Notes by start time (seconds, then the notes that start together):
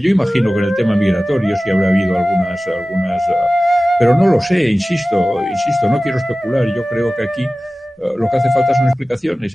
0.19 A#4
0.42 C5
0.79 D5
1.45 E5
1.52 F5
1.59 E5
2.15 F5
2.42 E5
3.08 F5
4.81 E5
5.05 F5
5.35 G5
5.51 F5
6.02 E5
6.43 D5
8.21 F5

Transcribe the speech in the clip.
Yo imagino que en el tema migratorio sí habrá habido algunas, algunas, ah, pero no lo sé, insisto, insisto, no quiero especular. Yo creo que aquí lo que hace falta son explicaciones.